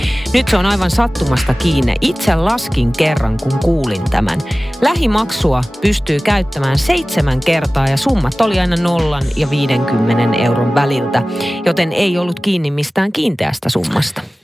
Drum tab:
CC |----------------|----------------|----------------|----------------|
HH |x-oxx-oxx-oxx-ox|x-xxx-xxx-xxx-xx|x-xxx-xxx-xxx-xx|x-xxx-xxx-xxx-xx|
CP |----x-------x---|----------------|----------------|----------------|
SD |----------r--rr-|----------------|----------------|----------------|
BD |o---o---o---o---|o---o---o---o---|o---o---o---o---|o---o---o---o---|

CC |----------------|--x-------------|----------------|
HH |xxxxxxxxxxxxxxxx|----------------|----------------|
CP |----------------|----------------|----------------|
SD |----------------|o---------------|----------------|
BD |o---o---o---o---|o-o-------------|----------------|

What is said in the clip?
Nyt se on aivan sattumasta kiinni. Itse laskin kerran, kun kuulin tämän. Lähimaksua pystyy käyttämään seitsemän kertaa ja summat oli aina nollan ja 50 euron väliltä, joten ei ollut kiinni mistään kiinteästä summasta.